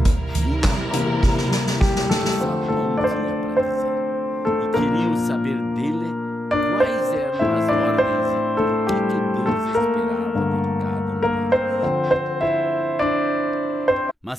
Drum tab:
HH |x-x-x-x---------|----------------|----------------|----------------|
CP |----x-----------|----------------|----------------|----------------|
SD |----o---oooooooo|----------------|----------------|----------------|
FT |--o-------------|----------------|----------------|----------------|
BD |o---o---o---o---|----------------|----------------|----------------|

HH |----------------|----------------|
CP |----------------|----------------|
SD |----------------|----------------|
FT |----------------|----------------|
BD |----------------|----------------|